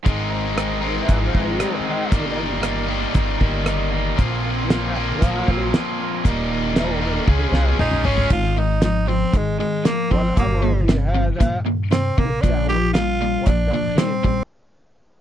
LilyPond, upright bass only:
\new Staff \with { instrumentName = "Upright bass" } { \clef bass \time 4/4 \key ees \major \tempo 4 = 116 aes,,2 aes,,8 aes,,8 r4 | g,,2 g,,8 g,,4. | bes,,2 bes,,8 bes,,8 r4 | ees,,2 des,8 c,8 bes,,8 aes,,8 |
aes,,2 aes,,8 r4 aes,,8 | g,,2 g,4. bes,,8 | bes,,2 bes,,8 r4 bes,,8 | }